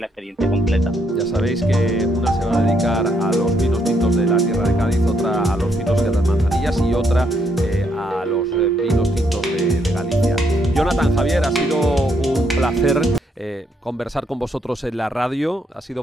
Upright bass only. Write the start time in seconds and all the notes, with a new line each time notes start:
0.40 G1
0.67 D2
1.35 G2
1.62 G1
1.88 D2
2.27 F1
2.53 G1
2.80 D2
3.47 G2
3.59 D2
4.00 D2
4.53 G1
4.65 G1
4.92 D2
5.60 G2
5.86 G1
6.13 D2
6.51 F1
6.78 G1
7.05 D2
7.73 G2
8.90 G1
9.17 D2
9.85 G2
10.11 G1
10.38 D2
10.76 F1
11.03 G1
11.29 D2
11.97 G2
12.09 D2
12.50 D2
13.04 G1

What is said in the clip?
la experiencia completa. Ya sabéis que una se va a dedicar a los vinos tintos de la tierra de Cádiz, otra a los finos y a las manzanillas y otra eh, a los eh, vinos tintos de, Galicia. Jonathan Javier, ha sido un placer eh, conversar con vosotros en la radio, ha sido